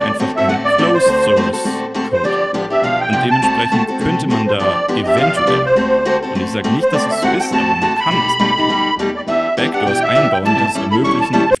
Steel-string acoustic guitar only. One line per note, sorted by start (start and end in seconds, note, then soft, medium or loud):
0.19 0.30 D3 medium
0.19 0.30 A3 medium
0.19 0.30 C4 medium
0.19 0.30 F#4 medium
0.19 0.30 A4 medium
0.38 0.48 C4 soft
0.38 0.48 F#4 medium
0.38 0.48 A4 medium
0.49 0.68 D3 medium
0.49 0.68 A3 medium
0.49 0.68 C4 medium
0.49 0.68 F#4 medium
0.49 0.68 A4 medium
0.78 0.89 D3 medium
0.78 0.89 A3 medium
0.78 0.89 C4 medium
0.78 0.89 F#4 loud
0.78 0.89 A4 medium
1.07 1.26 D3 medium
1.07 1.26 A3 medium
1.07 1.26 C4 medium
1.07 1.27 F#4 medium
1.07 1.27 A4 medium
1.36 1.47 D3 medium
1.36 1.47 A3 medium
1.36 1.47 C4 medium
1.36 1.47 F#4 medium
1.36 1.47 A4 medium
1.53 1.64 C4 soft
1.53 1.64 F#4 soft
1.53 1.64 A4 medium
1.65 1.84 D3 medium
1.65 1.84 A3 medium
1.65 1.84 C4 medium
1.65 1.85 F#4 medium
1.65 1.85 A4 medium
1.94 2.05 D3 medium
1.94 2.05 A3 medium
1.94 2.05 C4 medium
1.94 2.06 F#4 medium
1.94 2.06 A4 loud
2.24 2.43 D3 medium
2.24 2.43 F3 medium
2.24 2.44 B3 medium
2.24 2.44 D4 medium
2.24 2.44 G4 medium
2.54 2.64 D3 medium
2.54 2.64 F3 medium
2.54 2.64 B3 medium
2.54 2.64 D4 medium
2.54 2.65 G4 medium
2.70 2.83 B3 soft
2.70 2.83 D4 medium
2.70 2.82 G4 medium
2.83 3.02 D3 medium
2.83 3.02 F3 medium
2.83 3.03 B3 medium
2.83 3.03 D4 medium
2.83 3.03 G4 medium
3.13 3.23 D3 medium
3.13 3.23 F3 medium
3.13 3.23 B3 medium
3.13 3.23 D4 medium
3.13 3.23 G4 medium
3.42 3.61 D3 medium
3.42 3.61 A3 medium
3.42 3.61 C4 medium
3.42 3.61 F#4 medium
3.42 3.61 A4 medium
3.72 3.82 D3 medium
3.72 3.82 A3 medium
3.72 3.82 C4 medium
3.72 3.82 F#4 medium
3.72 3.82 A4 medium
3.88 4.00 C4 soft
3.88 4.00 F#4 soft
3.88 4.00 A4 medium
4.01 4.20 D3 medium
4.01 4.19 A3 medium
4.01 4.20 C4 medium
4.01 4.20 F#4 medium
4.01 4.20 A4 medium
4.30 4.40 D3 medium
4.30 4.40 A3 medium
4.30 4.41 C4 medium
4.30 4.41 F#4 medium
4.30 4.41 A4 medium
4.59 4.78 D3 medium
4.59 4.78 F3 medium
4.59 4.78 B3 medium
4.59 4.79 D4 medium
4.59 4.79 G4 medium
4.88 4.99 D3 medium
4.88 4.99 F3 medium
4.88 4.99 B3 medium
4.88 4.99 D4 medium
4.88 4.99 G4 medium
5.05 5.17 B3 soft
5.05 5.17 D4 medium
5.05 5.17 G4 medium
5.17 5.36 D3 medium
5.17 5.37 F3 medium
5.17 5.37 B3 medium
5.17 5.37 D4 medium
5.17 5.37 G4 medium
5.46 5.57 D3 medium
5.46 5.57 F3 medium
5.46 5.57 B3 medium
5.46 5.57 D4 medium
5.46 5.58 G4 medium
5.76 5.95 D3 medium
5.76 5.95 A3 medium
5.76 5.95 C4 medium
5.76 5.95 F#4 medium
5.76 5.96 A4 medium
6.05 6.16 D3 medium
6.05 6.16 A3 medium
6.05 6.16 C4 loud
6.05 6.16 F#4 loud
6.05 6.16 A4 medium
6.23 6.34 C4 soft
6.23 6.34 F#4 soft
6.23 6.34 A4 medium
6.35 6.54 D3 medium
6.35 6.54 A3 medium
6.35 6.54 C4 medium
6.35 6.54 F#4 medium
6.35 6.54 A4 medium
6.64 6.74 D3 medium
6.64 6.74 A3 medium
6.64 6.75 C4 medium
6.64 6.75 F#4 medium
6.64 6.75 A4 medium
6.93 7.12 D3 medium
6.93 7.12 A3 medium
6.93 7.12 C4 medium
6.93 7.13 F#4 medium
6.93 7.13 A4 medium
7.22 7.33 D3 medium
7.22 7.33 A3 medium
7.22 7.33 C4 medium
7.22 7.33 F#4 medium
7.22 7.33 A4 medium
7.40 7.51 C4 medium
7.40 7.51 F#4 medium
7.40 7.51 A4 medium
7.52 7.71 D3 medium
7.52 7.71 A3 medium
7.52 7.71 C4 medium
7.52 7.71 F#4 medium
7.52 7.71 A4 medium
7.82 7.92 D3 medium
7.82 7.92 A3 medium
7.82 7.92 C4 medium
7.82 7.92 F#4 medium
7.82 7.92 A4 medium
8.11 8.30 B2 medium
8.11 8.30 G3 medium
8.11 8.30 A3 medium
8.11 8.30 D#4 medium
8.11 8.30 G4 medium
8.39 8.50 B2 medium
8.39 8.50 G3 medium
8.39 8.50 A3 medium
8.39 8.50 D#4 medium
8.39 8.50 G4 medium
8.57 8.69 A3 soft
8.57 8.69 D#4 medium
8.57 8.69 G4 medium
8.69 8.88 B2 medium
8.69 8.88 G3 medium
8.69 8.88 A3 medium
8.69 8.88 D#4 medium
8.69 8.89 G4 medium
8.99 9.09 B2 medium
8.99 9.09 G3 medium
8.99 9.09 A3 medium
8.99 9.09 D#4 medium
8.99 9.10 G4 medium
9.28 9.46 E3 medium
9.28 9.47 B3 medium
9.28 9.47 D4 medium
9.28 9.47 G4 medium
9.57 9.67 E3 medium
9.57 9.68 B3 medium
9.57 9.68 D4 medium
9.57 9.68 G4 loud
9.74 9.86 B3 soft
9.74 9.86 D4 soft
9.74 9.85 G4 medium
9.87 10.05 E3 medium
9.87 10.05 B3 medium
9.87 10.06 D4 medium
9.87 10.06 G4 medium
10.15 10.26 E3 medium
10.15 10.26 B3 medium
10.15 10.26 D4 medium
10.15 10.26 G4 medium
10.45 10.64 E3 medium
10.45 10.64 G3 medium
10.45 10.64 C#4 medium
10.45 10.64 E4 medium
10.45 10.64 A4 medium
10.75 10.84 E3 medium
10.75 10.85 G3 medium
10.75 10.85 C#4 medium
10.75 10.85 E4 medium
10.75 10.85 A4 medium
10.92 11.04 C#4 soft
10.92 11.03 E4 soft
10.92 11.03 A4 medium
11.04 11.22 E3 medium
11.04 11.23 G3 medium
11.04 11.23 C#4 medium
11.04 11.23 E4 medium
11.04 11.23 A4 medium
11.33 11.43 E3 medium
11.33 11.43 G3 medium
11.33 11.43 C#4 medium
11.33 11.43 E4 loud
11.33 11.43 A4 medium